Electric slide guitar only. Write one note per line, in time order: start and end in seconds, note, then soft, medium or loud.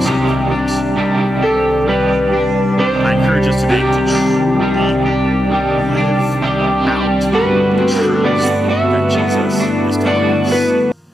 1.44 1.88 A4 medium
1.89 2.79 B4 loud
2.79 3.73 C5 loud
3.71 4.57 G4 medium
7.35 8.01 B4 medium
8.01 8.28 A4 medium
8.25 8.70 D5 loud
8.71 10.06 E5 loud
10.06 10.48 D5 loud
10.52 10.92 B4 medium